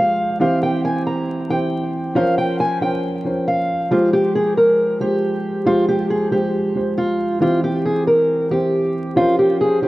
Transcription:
0.00 0.43 F3 loud
0.00 0.43 G#3 medium
0.00 0.41 G4 medium
0.00 0.41 C5 loud
0.00 0.38 F5 medium
0.40 1.16 E3 loud
0.40 1.16 C4 medium
0.40 1.16 G4 loud
0.40 1.16 C5 loud
0.40 0.60 F5 medium
0.63 0.82 G5 medium
0.85 1.04 G#5 medium
1.07 1.48 A#5 medium
1.50 2.06 E3 medium
1.50 2.07 C4 medium
1.50 2.07 G4 medium
1.50 2.07 C5 medium
1.50 2.12 G5 medium
2.15 2.72 F3 loud
2.15 2.72 C#4 medium
2.15 2.73 A#4 medium
2.15 2.73 C5 loud
2.15 2.35 F5 loud
2.38 2.57 G5 medium
2.60 2.79 G#5 medium
2.81 3.19 F3 medium
2.81 3.19 C#4 medium
2.81 3.20 A#4 medium
2.81 3.20 C5 medium
2.81 3.44 G5 medium
3.25 3.81 F3 medium
3.25 3.82 C#4 medium
3.25 3.82 A#4 medium
3.25 3.82 C5 medium
3.48 3.89 F5 medium
3.91 4.66 F3 medium
3.91 4.66 G#3 medium
3.91 4.11 F4 medium
3.91 4.67 G4 medium
3.91 4.67 C5 loud
4.13 4.32 G4 medium
4.35 4.54 G#4 medium
4.57 4.98 A#4 medium
5.00 5.57 F3 medium
5.00 5.57 G#3 medium
5.00 5.63 G4 medium
5.00 5.57 G4 medium
5.00 5.58 C5 medium
5.66 6.22 F3 medium
5.66 6.23 G#3 medium
5.66 5.86 F4 loud
5.66 6.23 G4 medium
5.66 6.23 C5 loud
5.89 6.08 G4 medium
6.10 6.30 G#4 medium
6.31 6.69 F3 medium
6.31 6.70 G#3 medium
6.31 6.94 G4 medium
6.31 6.70 G4 medium
6.31 6.70 C5 medium
6.75 7.32 F3 medium
6.75 7.32 G#3 medium
6.75 7.33 G4 medium
6.75 7.33 C5 medium
6.98 7.39 F4 medium
7.40 8.16 E3 medium
7.40 8.17 C4 medium
7.40 7.61 F4 medium
7.40 8.17 G4 medium
7.40 8.17 C5 loud
7.64 7.83 G4 medium
7.85 8.05 G#4 medium
8.07 8.49 A#4 medium
8.50 9.07 E3 medium
8.50 9.07 C4 medium
8.50 9.13 G4 medium
8.50 9.08 G4 medium
8.50 9.08 C5 medium
9.16 9.73 F3 medium
9.16 9.73 C#4 medium
9.16 9.36 F4 loud
9.16 9.73 A#4 medium
9.16 9.74 C5 loud
9.39 9.58 G4 medium
9.61 9.80 G#4 medium
9.82 9.88 F3 medium
9.82 9.88 C#4 medium
9.82 9.88 G4 medium
9.82 9.88 A#4 medium
9.82 9.88 C5 medium

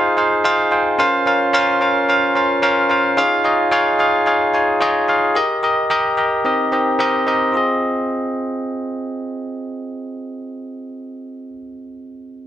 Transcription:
0.00 0.17 D#4 loud
0.00 0.17 F4 loud
0.00 0.17 G#4 loud
0.00 0.18 C5 loud
0.00 0.18 F5 loud
0.00 1.02 G#5 loud
0.17 0.41 D#4 medium
0.17 0.41 F4 medium
0.17 0.41 G#4 medium
0.17 0.41 C5 medium
0.17 0.42 F5 medium
0.44 0.68 D#4 loud
0.44 0.68 F4 loud
0.44 0.69 G#4 loud
0.44 0.69 C5 loud
0.44 0.69 F5 loud
0.71 0.95 D#4 medium
0.71 0.96 F4 medium
0.71 0.96 G#4 medium
0.71 0.96 C5 medium
0.71 0.96 G5 loud
0.99 1.23 C#4 loud
0.99 1.23 F4 loud
0.99 1.23 A#4 loud
0.99 1.23 C5 loud
0.99 1.23 F5 loud
1.26 1.50 C#4 loud
1.26 1.50 F4 medium
1.26 1.50 A#4 medium
1.26 1.51 C5 medium
1.26 1.51 F5 loud
1.53 1.77 C#4 loud
1.53 1.77 F4 loud
1.53 1.78 A#4 loud
1.53 1.78 C5 loud
1.53 1.78 F5 loud
1.81 2.05 C#4 medium
1.81 2.05 F4 medium
1.81 2.05 A#4 medium
1.81 2.05 C5 medium
1.81 2.05 F5 loud
2.08 2.32 C#4 medium
2.08 2.32 F4 medium
2.08 2.32 A#4 medium
2.08 2.33 C5 medium
2.08 2.33 F5 loud
2.35 2.59 C#4 medium
2.35 2.59 F4 medium
2.35 2.60 A#4 medium
2.35 2.60 C5 medium
2.35 2.60 F5 medium
2.62 2.86 C#4 loud
2.62 2.87 F4 loud
2.62 2.87 A#4 loud
2.62 2.87 C5 loud
2.62 2.87 F5 loud
2.90 3.14 C#4 medium
2.90 3.14 F4 medium
2.90 3.14 A#4 medium
2.90 3.14 C5 medium
2.90 3.14 F5 loud
3.17 3.41 D#4 loud
3.17 3.41 F4 loud
3.17 3.41 G#4 loud
3.17 3.41 C#5 loud
3.17 3.42 F5 loud
3.44 3.68 D#4 loud
3.44 3.68 F4 medium
3.44 3.69 G#4 medium
3.44 3.69 C#5 medium
3.44 3.69 D#5 loud
3.71 3.95 D#4 loud
3.71 3.96 F4 loud
3.71 3.96 G#4 loud
3.71 3.96 C#5 loud
3.71 3.96 F5 loud
3.99 4.23 D#4 medium
3.99 4.23 F4 medium
3.99 4.23 G#4 medium
3.99 4.23 C#5 medium
3.99 4.24 F5 loud
4.26 4.50 D#4 medium
4.26 4.50 F4 medium
4.26 4.50 G#4 medium
4.26 4.51 C#5 medium
4.26 4.51 F5 loud
4.53 4.77 D#4 medium
4.53 4.78 F4 medium
4.53 4.78 G#4 medium
4.53 4.78 C#5 medium
4.53 4.78 G#5 loud
4.81 5.05 D#4 loud
4.81 5.05 F4 loud
4.81 5.05 G#4 loud
4.81 5.05 C#5 loud
4.81 5.05 D#5 loud
5.08 5.32 D#4 medium
5.08 5.32 F4 medium
5.08 5.32 G#4 medium
5.08 5.33 C#5 medium
5.08 5.33 F5 loud
5.35 5.59 G4 loud
5.35 5.60 A#4 loud
5.35 5.60 D#5 loud
5.63 5.87 G4 medium
5.63 5.87 A#4 medium
5.63 5.87 D#5 loud
5.90 6.14 G4 loud
5.90 6.14 A#4 loud
5.90 6.15 D#5 loud
6.17 6.41 G4 medium
6.17 6.42 A#4 medium
6.17 6.42 D#5 loud
6.45 6.69 C4 medium
6.45 6.69 D#4 medium
6.45 6.69 G4 medium
6.45 6.69 A#4 medium
6.45 6.69 D#5 loud
6.72 6.96 C4 medium
6.72 6.96 D#4 medium
6.72 6.96 G4 medium
6.72 6.96 A#4 medium
6.72 6.96 D#5 medium
6.99 7.23 C4 loud
6.99 7.23 D#4 loud
6.99 7.23 G4 loud
6.99 7.24 A#4 loud
6.99 7.24 D#5 loud
7.27 7.50 C4 medium
7.27 7.51 D#4 medium
7.27 7.51 G4 medium
7.27 7.51 A#4 medium
7.27 7.51 D#5 loud
7.52 11.49 C4 medium
7.52 11.50 F4 medium
7.52 11.52 G#4 medium
7.57 11.54 D#5 medium

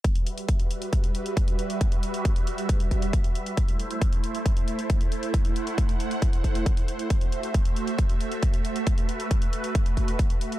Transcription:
0.04 3.54 G3 medium
0.04 3.54 F#4 medium
0.04 3.54 B4 medium
0.04 5.30 E5 medium
0.04 kick loud
0.04 closed hi-hat medium
0.15 closed hi-hat soft
0.27 closed hi-hat medium
0.38 closed hi-hat medium
0.49 kick loud
0.49 closed hi-hat medium
0.60 closed hi-hat soft
0.71 closed hi-hat medium
0.82 closed hi-hat soft
0.93 kick loud
0.93 closed hi-hat medium
1.04 closed hi-hat soft
1.15 closed hi-hat medium
1.26 closed hi-hat soft
1.37 kick loud
1.37 closed hi-hat medium
1.48 closed hi-hat medium
1.59 closed hi-hat medium
1.70 closed hi-hat medium
1.81 kick loud
1.81 closed hi-hat medium
1.92 closed hi-hat soft
2.03 closed hi-hat medium
2.14 closed hi-hat soft
2.25 kick loud
2.25 closed hi-hat medium
2.36 closed hi-hat soft
2.47 closed hi-hat medium
2.58 closed hi-hat soft
2.69 kick loud
2.69 closed hi-hat medium
2.80 closed hi-hat soft
2.91 kick medium
2.91 closed hi-hat medium
3.02 closed hi-hat soft
3.13 kick loud
3.13 closed hi-hat medium
3.24 closed hi-hat soft
3.35 closed hi-hat medium
3.46 closed hi-hat medium
3.57 7.07 A3 medium
3.57 7.07 E4 medium
3.57 8.83 C5 medium
3.57 kick loud
3.57 closed hi-hat medium
3.68 closed hi-hat soft
3.80 closed hi-hat medium
3.91 closed hi-hat soft
4.01 kick loud
4.01 closed hi-hat medium
4.13 closed hi-hat soft
4.24 closed hi-hat medium
4.35 closed hi-hat soft
4.46 kick loud
4.46 closed hi-hat medium
4.57 closed hi-hat soft
4.68 closed hi-hat medium
4.79 closed hi-hat soft
4.90 kick loud
4.90 closed hi-hat medium
5.01 closed hi-hat soft
5.12 closed hi-hat medium
5.23 closed hi-hat soft
5.34 7.09 F#5 medium
5.34 kick loud
5.34 closed hi-hat medium
5.45 closed hi-hat soft
5.56 closed hi-hat medium
5.67 closed hi-hat soft
5.78 kick loud
5.78 closed hi-hat medium
5.89 closed hi-hat soft
6.00 closed hi-hat medium
6.11 closed hi-hat soft
6.22 kick loud
6.22 closed hi-hat medium
6.33 closed hi-hat soft
6.44 kick medium
6.44 closed hi-hat medium
6.55 closed hi-hat soft
6.66 kick loud
6.66 closed hi-hat medium
6.77 closed hi-hat soft
6.88 closed hi-hat medium
6.99 closed hi-hat soft
7.10 10.58 A3 medium
7.10 10.58 F#4 medium
7.10 10.58 E5 medium
7.10 kick loud
7.10 closed hi-hat medium
7.21 closed hi-hat soft
7.32 closed hi-hat medium
7.43 closed hi-hat soft
7.54 kick loud
7.54 closed hi-hat medium
7.65 closed hi-hat soft
7.76 closed hi-hat medium
7.87 closed hi-hat soft
7.98 kick loud
7.98 closed hi-hat medium
8.10 closed hi-hat soft
8.21 closed hi-hat medium
8.32 closed hi-hat soft
8.43 kick loud
8.43 closed hi-hat medium
8.54 closed hi-hat soft
8.65 closed hi-hat medium
8.76 closed hi-hat soft
8.87 10.58 B4 medium
8.87 kick loud
8.87 closed hi-hat medium
8.98 closed hi-hat soft
9.09 closed hi-hat medium
9.20 closed hi-hat medium
9.31 kick loud
9.31 closed hi-hat medium
9.42 closed hi-hat soft
9.53 closed hi-hat medium
9.64 closed hi-hat soft
9.75 kick loud
9.75 closed hi-hat medium
9.86 closed hi-hat soft
9.97 kick medium
9.97 closed hi-hat medium
10.08 closed hi-hat soft
10.19 kick loud
10.19 closed hi-hat medium
10.30 closed hi-hat soft
10.41 closed hi-hat medium
10.52 closed hi-hat soft

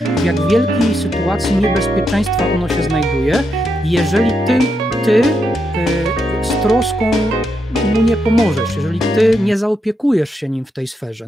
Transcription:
0.00 0.16 A#2 medium
0.05 0.46 G#3 medium
0.05 0.47 C4 medium
0.05 0.47 D4 medium
0.05 0.18 F4 medium
0.05 ride medium
0.17 0.48 F2 loud
0.17 0.37 G#4 medium
0.17 kick soft
0.17 snare medium
0.17 hi-hat pedal medium
0.17 ride medium
0.37 0.78 D5 loud
0.37 ride soft
0.49 0.79 G2 medium
0.49 kick soft
0.49 ride medium
0.68 1.10 G#3 medium
0.68 1.10 C4 medium
0.68 1.10 D4 medium
0.80 1.11 F2 medium
0.80 kick soft
0.80 snare medium
0.80 hi-hat pedal medium
0.80 ride medium
1.12 1.43 D#2 medium
1.12 1.59 G3 medium
1.12 1.59 C#4 medium
1.12 1.59 D#4 medium
1.12 1.59 F4 soft
1.12 1.60 A#4 medium
1.12 kick soft
1.12 ride medium
1.43 1.74 C2 medium
1.43 kick soft
1.43 snare medium
1.43 hi-hat pedal medium
1.43 ride medium
1.63 2.04 G3 medium
1.63 2.04 C#4 medium
1.63 2.04 D#4 medium
1.63 2.05 F4 medium
1.63 1.75 G4 medium
1.63 2.05 C#5 medium
1.75 2.06 A#1 medium
1.75 2.23 A#4 medium
1.75 kick soft
1.75 ride medium
2.07 2.37 G1 medium
2.07 kick soft
2.07 snare medium
2.07 hi-hat pedal medium
2.07 ride medium
2.26 2.39 F#4 medium
2.26 ride soft
2.38 2.69 G#1 medium
2.38 2.56 G#3 medium
2.38 2.56 C4 medium
2.38 2.56 D#4 medium
2.38 2.56 F#4 medium
2.38 2.58 G#4 medium
2.38 2.56 A#4 medium
2.38 kick soft
2.38 ride medium
2.69 3.00 A#1 medium
2.69 2.87 G#3 medium
2.69 2.87 C4 medium
2.69 2.88 D#4 medium
2.69 2.88 F#4 medium
2.69 2.88 G#4 medium
2.69 kick soft
2.69 snare medium
2.69 hi-hat pedal medium
2.69 ride medium
2.90 3.02 F#4 medium
2.90 ride soft
3.01 3.32 C2 loud
3.01 3.49 A#4 loud
3.01 kick soft
3.01 ride medium
3.33 3.63 C#2 medium
3.33 kick soft
3.33 snare medium
3.33 hi-hat pedal medium
3.33 ride medium
3.53 3.65 F#4 medium
3.65 3.95 D#2 medium
3.65 3.77 G4 medium
3.65 kick soft
3.65 ride medium
3.96 4.27 F2 loud
3.96 4.16 G4 medium
3.96 kick soft
3.96 snare medium
3.96 hi-hat pedal medium
3.96 ride medium
4.15 4.57 G3 medium
4.15 4.57 C#4 medium
4.15 4.57 D#4 medium
4.15 4.57 F4 medium
4.15 4.46 G4 medium
4.15 4.57 A#4 medium
4.15 ride medium
4.28 4.58 G2 medium
4.28 kick soft
4.28 ride medium
4.48 4.59 A4 medium
4.59 4.90 B2 medium
4.59 4.78 A#4 medium
4.59 kick soft
4.59 snare medium
4.59 hi-hat pedal medium
4.59 ride medium
4.80 4.91 C#5 loud
4.91 5.22 A#2 medium
4.91 5.54 G#3 medium
4.91 5.54 C4 medium
4.91 5.54 C#4 medium
4.91 5.54 F4 medium
4.91 5.55 A#4 medium
4.91 kick soft
4.91 ride medium
5.23 5.53 G#2 medium
5.23 5.42 G#4 medium
5.23 kick soft
5.23 snare medium
5.23 hi-hat pedal medium
5.23 ride medium
5.42 5.72 G4 medium
5.54 5.85 D#2 medium
5.54 kick soft
5.54 ride medium
5.74 5.86 A4 loud
5.86 6.16 C#2 medium
5.86 6.05 A#4 medium
5.86 kick soft
5.86 snare medium
5.86 hi-hat pedal medium
5.86 ride medium
6.05 6.17 C#5 loud
6.05 ride soft
6.16 6.48 C2 medium
6.16 6.64 G#3 medium
6.16 6.64 C4 medium
6.16 6.64 D#4 medium
6.16 6.64 F#4 medium
6.16 6.64 A#4 medium
6.16 kick soft
6.16 ride medium
6.49 6.80 G#1 medium
6.49 6.67 F#4 medium
6.49 kick soft
6.49 snare medium
6.49 hi-hat pedal medium
6.49 ride medium
6.68 6.98 F#4 medium
6.68 ride soft
6.80 7.11 F#1 medium
6.80 kick soft
6.80 ride medium
7.00 7.12 A4 medium
7.12 7.43 A#1 medium
7.12 7.31 A#4 medium
7.12 kick soft
7.12 snare medium
7.12 hi-hat pedal medium
7.12 ride medium
7.31 7.43 G#3 medium
7.31 7.43 B3 medium
7.31 7.43 D#4 medium
7.31 7.43 F#4 medium
7.31 7.43 G#4 medium
7.31 7.43 C5 loud
7.43 7.74 B1 medium
7.43 kick soft
7.43 ride medium
7.75 8.06 C#2 medium
7.75 7.92 G#3 medium
7.75 7.93 B3 medium
7.75 7.93 D#4 medium
7.75 7.93 F#4 medium
7.75 7.93 G#4 medium
7.75 7.93 A#4 medium
7.75 kick soft
7.75 snare medium
7.75 hi-hat pedal medium
7.75 ride medium
7.94 8.24 G#4 medium
7.94 ride soft
8.07 8.37 D#2 medium
8.07 kick soft
8.07 ride medium
8.25 8.39 A#4 loud
8.38 8.69 F#2 medium
8.38 8.57 B4 loud
8.38 kick soft
8.38 snare medium
8.38 hi-hat pedal medium
8.38 ride medium
8.57 8.65 C#5 loud
8.57 ride medium
8.69 9.00 G2 medium
8.69 kick soft
8.69 ride medium
9.00 9.32 G#2 loud
9.00 9.18 G3 medium
9.00 9.18 C#4 medium
9.00 9.19 D#4 medium
9.00 9.19 F4 medium
9.00 9.19 A#4 medium
9.00 kick soft
9.00 snare medium
9.00 hi-hat pedal medium
9.00 ride medium
9.20 ride soft
9.32 9.52 A#2 medium
9.32 kick soft
9.32 ride medium

